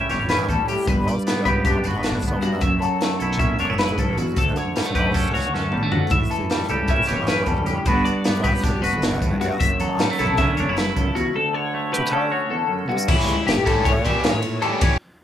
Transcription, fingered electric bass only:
0.10 G1
0.19 A1
0.49 E2
0.58 A2
0.88 G1
1.46 C#2
1.85 F#1
1.95 G1
2.23 D2
2.35 G2
2.62 F#1
3.21 B1
3.60 E1
3.69 F#1
3.98 C#2
4.08 A1
4.37 D2
4.95 F#2
5.36 C#2
5.45 D2
5.74 A1
5.83 D3
6.11 A1
6.71 C#2
7.09 G1
7.18 A1
7.47 E2
7.57 D2
7.86 G1
8.44 C#2
8.84 F#1
8.93 G1
9.22 D2
9.31 G2
9.60 F#1
10.20 B1
10.59 E1
10.68 F#1
10.96 C#2
11.07 C#2
13.09 A1
13.27 C#2
13.47 G1
13.57 A2
14.05 A1
14.25 A2
14.34 A2
14.82 A1

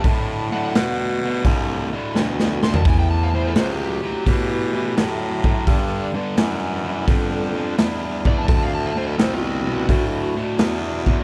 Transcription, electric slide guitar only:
Already playing: A5
0.52 F#5
2.63 C6
2.76 A5
2.90 G#5
2.99 G5
3.11 A5
3.23 F5
3.35 C5
3.47 A4
3.58 C5
3.69 G4
3.80 G4
8.27 D5
8.38 A5
8.49 A5
8.62 F5
8.75 A5
8.86 F5
8.97 C5
9.08 A4
9.20 C5
9.34 F4
9.44 F#4

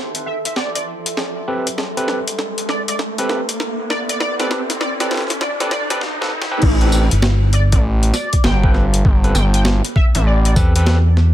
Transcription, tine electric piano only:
1.48 C4 G4 A4 B4
1.97 C4 G4 A4 B4
3.19 C4 G4 A4 B4
4.40 C4 G4 A4 B4
5.00 C4 G4 A4 B4
5.61 C4 G4 A4 B4
5.91 C4 G4 A4 B4
6.21 C4 G4 A4 B4
6.51 C4 G4 A4 B4
6.82 C4 G4 A4 B4
8.63 C4 G4 A4 B4
9.24 C4 G4 A4 B4
10.56 C4 G4 A4 B4
10.76 C4 G4 A4 B4

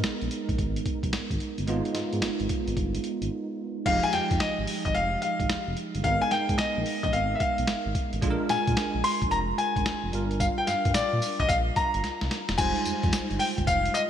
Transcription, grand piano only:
3.86 F5
4.03 G#5
4.13 G5
4.40 D#5
4.85 D#5
4.95 F5
5.22 F5
6.04 F5
6.22 G#5
6.31 G5
6.58 D#5
7.03 D#5
7.13 F5
7.35 E5
7.40 F5
8.50 G#5
9.04 C6
9.31 A#5
9.58 G#5
10.40 F5
10.58 G5
10.67 F5
10.94 D5
11.40 D#5
11.49 F5
11.76 A#5
12.58 G#5
13.39 G5
13.67 F5
13.94 D#5

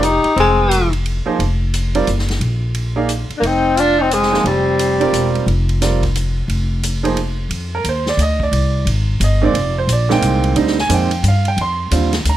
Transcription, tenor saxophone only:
0.00 D4
0.05 D#4
0.40 G#3
3.40 A#3
3.46 C4
3.80 D4
4.01 C4
4.13 G#3
4.47 G3

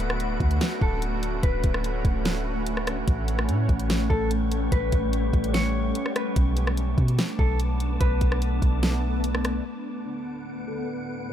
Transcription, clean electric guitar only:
0.82 A4
1.43 B4
4.10 A4
4.72 B4
5.54 C#5
6.16 B4
7.39 A4
8.00 B4
10.68 A4
11.29 B4

